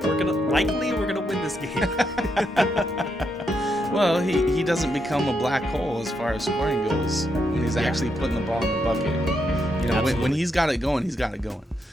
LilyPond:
<<
  \new Staff \with { instrumentName = "Nylon-string guitar" } { \time 4/4 \key ees \minor \tempo 4 = 70 des''8. ees''8. aes'8 bes'4 bes'4 | aes'4 ges'8 f'8 aes'4. aes'8 | bes'2 des''8. ees''8. des''8 | }
  \new Staff \with { instrumentName = "Clean electric guitar" } { \time 4/4 \key ees \minor <aes bes ees' bes'>8. <bes ees' bes'>16 <aes bes ees' bes'>8 <aes bes ees' bes'>16 <bes ees' bes'>8. <aes bes ees' bes'>8 <aes bes ees' bes'>8 <aes bes ees' bes'>16 <bes ees' bes'>16 | <bes, aes des' f' aes'>8. <des' f' aes'>16 <bes, aes des' aes'>8 <aes des' f' aes'>4 <aes des' f' aes'>8 <bes, aes des' f' aes'>8 <aes des' f' aes'>16 <des' f' aes'>16 | <ees ges des' ees' bes'>8. <des' ees' bes'>16 <ees ges des' ees' bes'>8 <ges des' ees' bes'>16 <des' ees' bes'>8. <ges des' ees' bes'>16 <des' ees' bes'>16 <ees ges des' ees' bes'>8 <ges des' ees' bes'>16 <des' ees' bes'>16 | }
  \new Staff \with { instrumentName = "Upright piano" } { \time 4/4 \key ees \minor <bes ees' aes'>8 <bes ees' aes'>2 r4. | <bes des' aes'>8 <bes des' aes'>2 r4. | <des' ees' ges'>8 <des' ees' ges'>2 r4. | }
  \new Staff \with { instrumentName = "Upright piano" } { \clef bass \time 4/4 \key ees \minor <aes, ees>4. r2 r8 | <bes, aes>4. r2 r8 | bes,4. r2 r8 | }
  \new Staff \with { instrumentName = "String section" } { \time 4/4 \key ees \minor r1 | r1 | <des ges bes ees' bes'>1 | }
  \new Staff \with { instrumentName = "Fingered electric bass" } { \clef bass \time 4/4 \key ees \minor r1 | r1 | ees,8. ees,4.~ ees,16 ees,8 ees,8 f,,8 | }
>>